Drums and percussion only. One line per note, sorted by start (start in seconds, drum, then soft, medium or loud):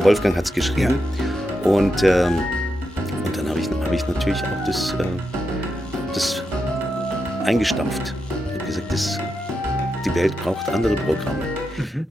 0.01 high bongo medium
0.01 high conga loud
0.01 high timbale medium
0.01 low timbale medium
0.01 short guiro medium
0.15 high bongo soft
0.15 high conga soft
0.15 high timbale medium
0.15 short guiro medium
0.31 high bongo medium
0.31 high conga soft
0.31 long guiro medium
0.46 high bongo soft
0.46 high conga soft
0.46 high timbale medium
0.60 high bongo soft
0.60 low bongo medium
0.60 high conga medium
0.60 high timbale medium
0.60 low timbale medium
0.60 short guiro medium
0.75 high conga medium
0.75 high timbale medium
0.75 short guiro medium
0.90 high bongo medium
0.90 high conga soft
0.90 high timbale loud
0.90 long guiro medium
1.05 high bongo soft
1.05 high conga soft
1.19 high bongo medium
1.19 high conga loud
1.19 high timbale medium
1.19 low timbale medium
1.19 short guiro medium
1.34 high bongo soft
1.34 high conga soft
1.34 short guiro medium
1.48 high bongo medium
1.48 high conga soft
1.48 low conga medium
1.48 high timbale medium
1.48 long guiro medium
1.64 high bongo soft
1.64 high conga soft
1.64 low conga medium
1.64 high timbale medium
1.78 high bongo soft
1.78 low bongo medium
1.78 high conga medium
1.78 high timbale medium
1.78 low timbale medium
1.78 short guiro medium
1.93 high conga medium
1.93 high timbale medium
1.93 short guiro medium
2.08 high bongo medium
2.08 high conga soft
2.08 high timbale loud
2.08 long guiro medium
2.23 high bongo soft
2.23 high conga soft
2.38 high bongo medium
2.38 high conga loud
2.38 high timbale medium
2.38 low timbale medium
2.38 short guiro medium
2.52 high bongo medium
2.52 high conga soft
2.52 high timbale medium
2.52 short guiro medium
2.67 high conga soft
2.67 long guiro medium
2.82 low bongo medium
2.82 high conga soft
2.82 high timbale medium
2.96 low bongo medium
2.96 high conga medium
2.96 high timbale medium
2.96 low timbale medium
2.96 short guiro medium
3.11 low bongo medium
3.11 high conga medium
3.11 high timbale medium
3.11 short guiro medium
3.26 high bongo medium
3.26 high conga soft
3.26 high timbale medium
3.26 long guiro medium
3.41 high bongo soft
3.41 high conga soft
3.56 high bongo medium
3.56 high conga loud
3.56 high timbale medium
3.56 low timbale medium
3.56 short guiro medium
3.71 high bongo soft
3.71 high conga soft
3.71 short guiro medium
3.85 high bongo medium
3.85 high conga soft
3.85 low conga medium
3.85 high timbale medium
3.85 long guiro medium
4.00 high bongo soft
4.00 high conga soft
4.00 high timbale medium
4.15 high bongo soft
4.15 low bongo medium
4.15 high conga medium
4.15 high timbale medium
4.15 low timbale medium
4.15 short guiro medium
4.30 high conga medium
4.30 high timbale medium
4.30 short guiro medium
4.45 high bongo medium
4.45 high conga soft
4.45 high timbale loud
4.45 long guiro medium
4.60 high bongo soft
4.60 high conga soft
4.74 high bongo medium
4.74 high conga loud
4.74 high timbale medium
4.74 low timbale medium
4.74 short guiro medium
4.89 high bongo soft
4.89 high conga soft
4.89 high timbale loud
4.89 short guiro medium
5.04 high bongo medium
5.04 high conga soft
5.04 long guiro medium
5.19 high bongo soft
5.19 high conga soft
5.19 high timbale medium
5.33 high bongo soft
5.33 low bongo medium
5.33 high conga medium
5.33 high timbale medium
5.33 low timbale medium
5.33 short guiro medium
5.48 high conga medium
5.48 high timbale medium
5.48 short guiro medium
5.63 high bongo medium
5.63 high conga soft
5.63 high timbale loud
5.63 long guiro medium
5.78 high bongo soft
5.78 high conga soft
5.93 high bongo medium
5.93 high conga loud
5.93 high timbale medium
5.93 low timbale medium
5.93 short guiro medium
6.07 high bongo soft
6.07 high conga soft
6.07 short guiro medium
6.22 high bongo medium
6.22 high conga soft
6.22 low conga medium
6.22 high timbale medium
6.22 long guiro medium
6.37 high bongo soft
6.37 high conga soft
6.37 high timbale medium
6.52 high bongo soft
6.52 low bongo medium
6.52 high conga medium
6.52 high timbale medium
6.52 low timbale medium
6.52 short guiro medium
6.67 high conga medium
6.67 high timbale medium
6.67 short guiro medium
6.81 high bongo medium
6.81 high timbale medium
6.81 long guiro medium
6.97 high bongo medium
6.97 high conga soft
7.11 high conga loud
7.11 high timbale medium
7.11 low timbale medium
7.11 short guiro medium
7.25 high conga soft
7.25 high timbale medium
7.25 short guiro medium
7.40 low bongo medium
7.40 high conga soft
7.40 high timbale medium
7.40 long guiro medium
7.55 high conga soft
7.55 high timbale medium
7.70 low bongo medium
7.70 high conga medium
7.70 low timbale loud
7.70 short guiro medium
7.85 low bongo medium
7.85 high conga medium
7.85 low timbale medium
7.85 short guiro medium
8.00 high bongo medium
8.00 high conga soft
8.00 high timbale medium
8.00 long guiro medium
8.16 high bongo soft
8.16 high conga soft
8.30 high bongo medium
8.30 high conga loud
8.30 high timbale medium
8.30 low timbale medium
8.30 short guiro medium
8.45 high bongo soft
8.45 high conga soft
8.45 short guiro medium
8.60 high bongo medium
8.60 high conga soft
8.60 low conga medium
8.60 high timbale medium
8.60 long guiro medium
8.75 high bongo soft
8.75 high conga soft
8.75 high timbale medium
8.90 high bongo soft
8.90 low bongo medium
8.90 high conga medium
8.90 high timbale medium
8.90 low timbale medium
8.90 short guiro medium
9.05 high conga medium
9.05 high timbale medium
9.05 short guiro medium
9.19 high bongo medium
9.19 high conga soft
9.19 high timbale medium
9.19 long guiro medium
9.34 high bongo soft
9.34 high conga soft
9.49 high bongo medium
9.49 high conga medium
9.49 high timbale medium
9.49 low timbale medium
9.49 short guiro medium
9.64 high bongo soft
9.64 high conga soft
9.64 high timbale medium
9.64 short guiro medium
9.79 high bongo medium
9.79 high conga soft
9.79 long guiro medium
9.94 high bongo soft
9.94 high conga soft
9.94 high timbale medium
10.08 high bongo soft
10.08 low bongo medium
10.08 high conga medium
10.08 high timbale medium
10.08 low timbale medium
10.08 short guiro medium
10.23 high conga medium
10.23 high timbale medium
10.23 short guiro medium
10.38 high bongo medium
10.38 high conga soft
10.38 high timbale medium
10.38 long guiro medium
10.53 high bongo soft
10.53 high conga soft
10.68 high bongo medium
10.68 high conga loud
10.68 high timbale medium
10.68 low timbale medium
10.68 short guiro medium
10.82 high bongo soft
10.82 high conga soft
10.82 short guiro medium
10.97 high bongo medium
10.97 high conga soft
10.97 low conga medium
10.97 high timbale medium
10.97 long guiro medium
11.12 high bongo soft
11.12 high conga soft
11.12 low conga medium
11.12 high timbale medium
11.27 high bongo soft
11.27 low bongo medium
11.27 high conga medium
11.27 high timbale medium
11.27 low timbale medium
11.27 short guiro medium
11.41 high conga medium
11.41 high timbale medium
11.41 short guiro medium
11.56 high bongo medium
11.56 high timbale loud
11.56 long guiro medium
11.71 high bongo soft
11.71 high conga soft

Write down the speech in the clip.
der Wolfgang hat es geschrieben. Ja. Und, ähm, und dann habe ich, hab ich natürlich auch das, äh, das eingestampft. Ich habe gesagt, das, die Welt braucht andere Programme, mhm.